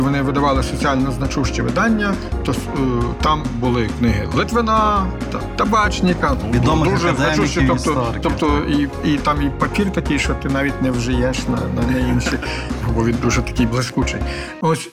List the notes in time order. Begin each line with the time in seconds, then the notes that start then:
Already playing: G#2 D#3 G#3 C4 G#4 C5
0.02 G#3 C4 D#4 G#4, snare
0.11 B1, snare
0.23 G#3 C4 D#4 F4
0.37 C2, snare
0.46 snare
0.55 C#2 C#3 F3 G#3 C4 C#4 D#4 F4, kick, crash
0.80 snare, clap, closed hi-hat
0.90 C4 C#4 D#4 G#4
1.00 G#1 G#4, closed hi-hat
1.25 C4 C#4 D#4 F4 C5, kick, snare, clap, closed hi-hat
1.44 A#1 C4 C#4 D#4 F4, kick, closed hi-hat
1.69 D#4 F4 C5, snare, clap, closed hi-hat
1.88 E1 C4 C#4 D#4 F4, closed hi-hat
2.13 F1, snare, clap, closed hi-hat
2.32 F#1 G#3 A#3 C#4 F4 F#4 G#4 A#4, kick, closed hi-hat
2.56 C#4 F4 G#4, snare, clap, closed hi-hat
2.67 A#3 F4 F#4 A#4
2.76 G#1, closed hi-hat
3.01 A#3 F4 F#4 G#4, kick, snare, clap, closed hi-hat
3.19 F#1 A#3 F4 F#4 A#4, kick, closed hi-hat
3.45 snare, clap, closed hi-hat
3.63 C#2 A#3 F4 F#4 G#4, closed hi-hat
3.89 D2, snare, clap, closed hi-hat
4.07 D#2 D#3 C#4 F4 F#4 G#4, kick, closed hi-hat
4.32 snare, clap, closed hi-hat
4.42 C#4 F4 F#4 G#4
4.52 C#2 A#4, closed hi-hat
4.77 F#3 G#3 C#4 D#4 F4 F#4 G#4 C#5 F5, kick, snare, clap, closed hi-hat
4.96 A#1 C#4 F4 F#4 A#4, kick, closed hi-hat
5.21 F#3 C#5 F5, snare, clap, closed hi-hat
5.40 F#1 C#4 F4 F#4 G#4, closed hi-hat
5.65 G1, snare, clap, closed hi-hat
5.84 G#1 G#2 F#3 A#3 C4 D#4 F#4 G#4 C5, kick, closed hi-hat
6.08 G#4, snare, clap, closed hi-hat
6.12 C4 D#4
6.18 C4 D#4 F#4 G#4
6.28 D#2, kick, closed hi-hat
6.53 C4 D#4 F#4 G#4, kick, snare, clap, closed hi-hat
6.71 D#2 C4 D#4 F#4 A#4, kick, closed hi-hat
6.97 snare, clap, closed hi-hat
7.15 C2 C4 D#4 F#4 A#4, closed hi-hat
7.41 snare, clap, closed hi-hat
7.60 C#2 C#3 D#3 F3 C4 C#4 D#4 F4 C5, kick, closed hi-hat
7.84 snare, clap, closed hi-hat
7.94 C#4 D#4 F4 C5
8.04 C2 G#4, closed hi-hat
8.29 C#4 D#4 F4 G#4 B4 C5, kick, snare, clap, closed hi-hat
8.48 C#2 C#3 D#3 F3 B3 C#4 F4 G#4 B4, kick, closed hi-hat
8.73 F4 G#4 B4, snare, clap, closed hi-hat
8.92 E1 C#4 F4 G#4 C#5, closed hi-hat
9.18 F1, snare, clap, closed hi-hat
9.36 F#1 C#4 F4 F#4 G#4 A#4, kick, closed hi-hat
9.60 C#4 F4 G#4, snare, clap, closed hi-hat
9.71 F4 F#4 G#4 A#4
9.80 C#2, closed hi-hat
10.05 F#3 G#3 A#3 F4 F#4 G#4 A#4, kick, snare, clap, closed hi-hat
10.24 C#2 F4 F#4 G#4 C#5, kick, closed hi-hat
10.50 snare, clap, closed hi-hat
10.68 F#1 F4 F#4 G#4 C#5, closed hi-hat
10.94 G1 C4 D#4 G#4, snare, clap, closed hi-hat
11.12 G#1 G#2 F#3 A#3 C4 F#4 G#4 A#4, kick, closed hi-hat
11.37 snare, clap, closed hi-hat
11.47 C4 F#4 G#4 A#4
11.57 D#2 D#4 F#4 A#4, closed hi-hat
11.82 C4 F#4 G#4 A#4, kick, snare, clap, closed hi-hat
12.00 C2 C4 D#4 F#4 G#4 A#4 C5, kick, closed hi-hat
12.26 snare, clap, closed hi-hat
12.44 B1 C4 F#4 G#4 A#4 D#5, closed hi-hat
12.70 C2 F4 G#4 C#5, snare, clap, closed hi-hat
12.88 C#2 C#3 F3 C#4 D#4 F4 C5, kick, closed hi-hat
13.13 snare, clap, closed hi-hat
13.23 C#4 D#4 F4 G#4
13.33 G#1, kick, closed hi-hat
13.58 C#4 D#4 F4 A#4, kick, snare, clap, closed hi-hat
13.76 F3 C4 D#4
14.02 C#2 C#4 D#4 F4 C5, kick, snare, crash
14.21 C#2 C#4 D#4 F4 C5, kick, snare, crash
14.47 D#4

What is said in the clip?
вони видавали соціально значущі видання, то е, там були книги Литвина, там табачника, ну, дуже значущі. Тобто, тобто і, і там і папір такий, що ти навіть не вжиєш на, на, на інші, бо він дуже такий блискучий. Ось